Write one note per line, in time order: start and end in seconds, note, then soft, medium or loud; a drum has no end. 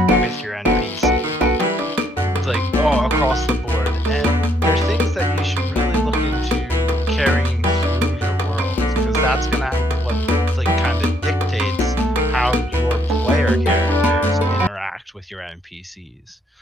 0.08 0.23 F#1 loud
0.08 0.40 D3 medium
0.08 0.21 F#4 medium
0.08 0.21 A4 loud
0.08 0.21 C5 loud
0.08 0.21 F#5 loud
0.08 low bongo medium
0.08 high conga loud
0.08 high timbale loud
0.08 long guiro medium
0.08 claves loud
0.65 0.80 F#1 loud
0.65 0.97 E3 medium
0.65 0.77 F#4 medium
0.65 0.77 A4 loud
0.65 0.77 C5 medium
0.65 0.78 F#5 medium
0.65 low bongo loud
0.65 high conga loud
0.65 high timbale medium
0.65 long guiro loud
0.65 claves loud
1.03 1.17 B1 loud
1.03 1.15 F#4 loud
1.03 1.15 A4 loud
1.03 1.15 B4 medium
1.03 1.16 F#5 loud
1.03 low bongo loud
1.03 high conga medium
1.03 high timbale loud
1.03 claves loud
1.22 1.42 D#3 medium
1.41 1.55 B1 loud
1.41 1.53 F#4 loud
1.41 1.53 A4 loud
1.41 1.53 B4 loud
1.41 1.54 F#5 loud
1.41 low bongo loud
1.41 high conga medium
1.41 high timbale medium
1.41 long guiro loud
1.41 claves medium
1.59 1.92 E3 medium
1.59 1.75 G3 medium
1.59 1.75 G4 medium
1.59 1.76 G5 medium
1.59 high bongo medium
1.59 high conga soft
1.59 high timbale medium
1.59 long guiro medium
1.79 2.10 D4 medium
1.79 2.10 D5 medium
1.79 2.10 D6 medium
1.79 high bongo soft
1.79 high conga soft
1.79 high timbale medium
1.98 high bongo medium
1.98 high conga loud
1.98 high timbale loud
1.98 short guiro medium
1.98 claves medium
2.16 2.69 F#2 loud
2.16 2.48 D3 medium
2.16 2.48 F#4 medium
2.16 2.48 F#5 medium
2.16 2.48 F#6 medium
2.16 high bongo soft
2.16 high conga soft
2.16 short guiro medium
2.36 high bongo medium
2.36 high conga soft
2.36 high timbale medium
2.36 long guiro medium
2.54 2.85 C4 medium
2.54 2.86 C5 medium
2.54 2.86 C6 medium
2.54 high bongo soft
2.54 high conga soft
2.54 high timbale medium
2.54 claves medium
2.73 3.62 B1 medium
2.73 2.93 D3 medium
2.73 high bongo soft
2.73 low bongo medium
2.73 high conga medium
2.73 short guiro medium
2.92 3.23 A3 medium
2.92 3.23 A4 medium
2.92 3.23 A5 medium
2.92 high conga medium
2.92 high timbale medium
2.92 short guiro medium
3.11 3.43 D#3 medium
3.11 high bongo medium
3.11 high conga soft
3.11 high timbale loud
3.11 long guiro medium
3.11 claves medium
3.30 3.61 F#4 medium
3.30 3.61 F#5 medium
3.30 3.61 F#6 medium
3.30 high bongo soft
3.30 high conga soft
3.49 high bongo medium
3.49 high conga medium
3.49 high timbale medium
3.49 short guiro medium
3.49 claves medium
3.67 4.20 D2 loud
3.67 4.00 E3 medium
3.67 3.99 B3 medium
3.67 3.99 B4 medium
3.67 3.99 B5 medium
3.67 high bongo soft
3.67 high conga soft
3.67 short guiro medium
3.86 high bongo medium
3.86 high conga soft
3.86 high timbale medium
3.86 long guiro medium
4.05 4.21 A3 medium
4.05 4.21 A4 medium
4.05 4.21 A5 medium
4.05 high bongo soft
4.05 high conga soft
4.05 high timbale medium
4.24 5.13 E2 loud
4.24 4.45 D3 medium
4.24 4.56 B3 medium
4.24 4.56 B4 medium
4.24 4.56 B5 medium
4.24 high bongo soft
4.24 low bongo medium
4.24 high conga medium
4.24 high timbale medium
4.24 short guiro medium
4.24 claves medium
4.43 high conga medium
4.43 high timbale medium
4.43 short guiro medium
4.62 4.94 E3 medium
4.62 4.78 G3 medium
4.62 4.78 G4 medium
4.62 4.78 G5 medium
4.62 high bongo medium
4.62 high conga soft
4.62 high timbale medium
4.62 long guiro medium
4.81 5.12 D4 medium
4.81 5.13 D5 medium
4.81 5.13 D6 medium
4.81 high bongo soft
4.81 high conga soft
4.81 high timbale medium
5.00 high bongo medium
5.00 high conga loud
5.00 high timbale loud
5.00 short guiro medium
5.00 claves medium
5.19 5.71 F#2 loud
5.19 5.51 D3 medium
5.19 5.50 F#4 medium
5.19 5.50 F#5 medium
5.19 5.50 F#6 medium
5.19 high bongo soft
5.19 high conga soft
5.19 short guiro medium
5.38 high bongo medium
5.38 high conga soft
5.38 high timbale medium
5.38 long guiro medium
5.57 5.88 C4 medium
5.57 5.88 C5 medium
5.57 5.88 C6 medium
5.57 high bongo soft
5.57 high conga soft
5.57 high timbale medium
5.57 claves medium
5.75 6.64 B1 medium
5.75 5.95 D3 medium
5.75 high bongo soft
5.75 low bongo medium
5.75 high conga medium
5.75 short guiro medium
5.94 6.25 A3 medium
5.94 6.26 A4 medium
5.94 6.26 A5 medium
5.94 high conga medium
5.94 high timbale medium
5.94 short guiro medium
6.13 6.45 D#3 medium
6.13 high bongo medium
6.13 high conga soft
6.13 high timbale loud
6.13 long guiro medium
6.13 claves medium
6.32 6.63 F#4 medium
6.32 6.63 F#5 medium
6.32 6.63 F#6 medium
6.32 high bongo soft
6.32 high conga soft
6.51 high bongo medium
6.51 high conga medium
6.51 high timbale medium
6.51 short guiro medium
6.51 claves medium
6.69 7.22 D2 loud
6.69 7.02 E3 medium
6.69 7.01 B3 medium
6.69 7.01 B4 medium
6.69 7.01 B5 medium
6.69 high bongo soft
6.69 high conga soft
6.69 short guiro medium
6.88 high bongo medium
6.88 high conga soft
6.88 high timbale medium
6.88 long guiro medium
7.07 7.23 A3 medium
7.07 7.23 A4 medium
7.07 7.23 A5 medium
7.07 high bongo soft
7.07 high conga soft
7.07 high timbale medium
7.26 8.15 E2 medium
7.26 7.46 D3 medium
7.26 7.57 B3 medium
7.26 7.57 B4 medium
7.26 7.58 B5 medium
7.26 high bongo soft
7.26 low bongo medium
7.26 high conga medium
7.26 high timbale medium
7.26 short guiro medium
7.26 claves medium
7.45 high timbale medium
7.45 short guiro medium
7.64 7.96 E3 medium
7.64 7.79 G3 medium
7.64 7.80 G4 medium
7.64 7.80 G5 medium
7.64 high bongo medium
7.64 high conga soft
7.64 high timbale medium
7.64 long guiro medium
7.83 8.14 D4 medium
7.83 8.14 D5 medium
7.83 8.14 D6 medium
7.83 high bongo soft
7.83 high conga soft
7.83 high timbale medium
8.01 high bongo medium
8.01 high conga medium
8.01 high timbale medium
8.01 short guiro medium
8.01 claves medium
8.20 8.73 F#2 loud
8.20 8.52 D3 medium
8.20 8.52 F#4 medium
8.20 8.52 F#5 medium
8.20 8.52 F#6 medium
8.20 high bongo soft
8.20 high conga soft
8.20 short guiro medium
8.40 high bongo medium
8.40 high conga soft
8.40 high timbale medium
8.40 long guiro medium
8.58 8.90 C4 medium
8.58 8.90 C5 medium
8.58 8.90 C6 medium
8.58 high bongo soft
8.58 high conga soft
8.58 high timbale medium
8.58 claves medium
8.77 9.66 B1 loud
8.77 8.97 D3 medium
8.77 high bongo soft
8.77 low bongo medium
8.77 high conga medium
8.77 short guiro medium
8.96 9.27 A3 medium
8.96 9.27 A4 medium
8.96 9.27 A5 medium
8.96 high conga medium
8.96 high timbale medium
8.96 short guiro medium
9.15 9.47 D#3 medium
9.15 high bongo medium
9.15 high conga soft
9.15 high timbale medium
9.15 long guiro medium
9.15 claves medium
9.34 9.65 F#4 medium
9.34 9.65 F#5 medium
9.34 9.66 F#6 medium
9.34 high bongo soft
9.34 high conga soft
9.53 high bongo medium
9.53 high conga loud
9.53 high timbale loud
9.53 short guiro medium
9.53 claves medium
9.72 10.24 D2 loud
9.72 10.03 E3 medium
9.72 10.03 B3 medium
9.72 10.03 B4 medium
9.72 10.03 B5 medium
9.72 high bongo soft
9.72 high conga soft
9.72 short guiro medium
9.91 high bongo medium
9.91 high conga soft
9.91 high timbale medium
9.91 long guiro medium
10.10 10.25 A3 medium
10.10 10.25 A4 medium
10.10 10.26 A5 medium
10.10 high bongo soft
10.10 high conga soft
10.10 high timbale medium
10.28 11.16 E2 loud
10.28 10.48 D3 medium
10.28 10.59 B3 medium
10.28 10.59 B4 medium
10.28 10.60 B5 medium
10.28 high bongo soft
10.28 low bongo medium
10.28 high conga medium
10.28 high timbale medium
10.28 short guiro medium
10.28 claves medium
10.47 high timbale medium
10.47 short guiro medium
10.66 10.97 E3 loud
10.66 10.81 G3 medium
10.66 10.82 G4 medium
10.66 10.82 G5 medium
10.66 high bongo medium
10.66 high conga soft
10.66 high timbale medium
10.66 long guiro medium
10.85 11.16 D4 medium
10.85 11.16 D5 medium
10.85 11.16 D6 medium
10.85 high bongo soft
10.85 high conga soft
10.85 high timbale medium
11.03 high bongo medium
11.03 high conga loud
11.03 high timbale medium
11.03 short guiro medium
11.03 claves medium
11.22 11.74 F#2 loud
11.22 11.54 D3 medium
11.22 11.53 F#4 medium
11.22 11.53 F#5 medium
11.22 11.54 F#6 medium
11.22 high bongo soft
11.22 high conga soft
11.22 short guiro medium
11.41 high bongo medium
11.41 high conga soft
11.41 high timbale medium
11.41 long guiro medium
11.60 11.91 C4 medium
11.60 11.91 C5 medium
11.60 11.91 C6 medium
11.60 high bongo soft
11.60 high conga soft
11.60 high timbale medium
11.60 claves medium
11.78 12.67 B1 medium
11.78 11.99 D3 medium
11.78 high bongo soft
11.78 low bongo medium
11.78 high conga medium
11.78 short guiro medium
11.97 12.28 A3 medium
11.97 12.28 A4 medium
11.97 12.29 A5 medium
11.97 high conga medium
11.97 high timbale medium
11.97 short guiro medium
12.16 12.47 D#3 medium
12.16 high bongo medium
12.16 high conga soft
12.16 high timbale medium
12.16 long guiro medium
12.16 claves medium
12.35 12.66 F#4 medium
12.35 12.66 F#5 medium
12.35 12.66 F#6 medium
12.35 high bongo soft
12.35 high conga soft
12.53 high bongo medium
12.53 high conga loud
12.53 high timbale loud
12.53 short guiro medium
12.53 claves medium
12.72 13.25 D2 loud
12.72 13.04 E3 medium
12.72 13.04 B3 medium
12.72 13.04 B4 medium
12.72 13.04 B5 medium
12.72 high bongo soft
12.72 high conga soft
12.72 short guiro medium
12.91 high bongo medium
12.91 high conga soft
12.91 high timbale medium
12.91 long guiro medium
13.10 13.25 A3 medium
13.10 13.26 A4 medium
13.10 13.26 A5 medium
13.10 high bongo soft
13.10 high conga soft
13.10 high timbale medium
13.28 14.16 E2 loud
13.28 13.49 D3 medium
13.28 13.60 B3 medium
13.28 13.60 B4 medium
13.28 13.60 B5 medium
13.28 high bongo soft
13.28 low bongo medium
13.28 high conga medium
13.28 high timbale loud
13.28 short guiro medium
13.28 claves medium
13.47 high conga medium
13.47 low timbale loud
13.47 short guiro medium
13.66 13.98 E3 loud
13.66 13.97 G3 medium
13.66 13.97 G4 medium
13.66 13.97 G5 medium
13.66 cowbell loud
13.66 high conga soft
13.66 low agogo medium
13.66 long guiro medium
13.85 14.39 D3 medium
13.85 14.38 D4 loud
13.85 high conga soft
14.03 14.19 B3 medium
14.03 14.19 B4 medium
14.03 14.19 D5 medium
14.03 cowbell medium
14.03 high conga loud
14.03 low agogo loud
14.03 short guiro medium
14.03 claves medium
14.22 14.67 F#2 loud
14.22 14.54 D3 medium
14.22 14.53 A3 medium
14.22 14.54 A4 medium
14.22 14.54 C5 medium
14.22 cowbell medium
14.22 high conga soft
14.22 short guiro medium
14.41 14.67 C3 medium
14.41 14.67 C4 loud
14.41 cowbell loud
14.41 high conga soft
14.41 low agogo medium
14.41 long guiro medium
14.60 14.67 F#3 medium
14.60 14.67 F#4 medium
14.60 14.67 F#5 medium
14.60 high conga soft
14.60 low agogo loud
14.60 claves medium